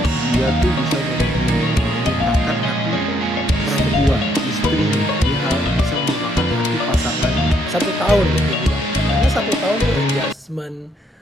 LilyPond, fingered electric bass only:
\new Staff \with { instrumentName = "Fingered electric bass" } { \clef bass \time 6/8 \key ees \minor \tempo 4. = 70 ees,16 r16 bes,,16 ees,8 r8. bes,,16 ces,8 r16 | bes,,16 r16 f,16 bes,,8 r4. r16 | aes,,16 r16 ees,16 aes,,8 r8. ees,16 aes,8 r16 | bes,,16 r16 f,16 bes,,8 r8. f,16 bes,8 r16 |
ees,16 r16 bes,,16 ees,8 r8. bes,,16 ees,8 r16 | des,16 r16 aes,,16 des,8 r8. aes,,16 des8 r16 | }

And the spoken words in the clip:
dia tuh bisa menyukakan hati perempuan istrinya dia bisa menyukakan hati pasangannya Satu tahun loh dibilang. Karena satu tahun tuh adjustment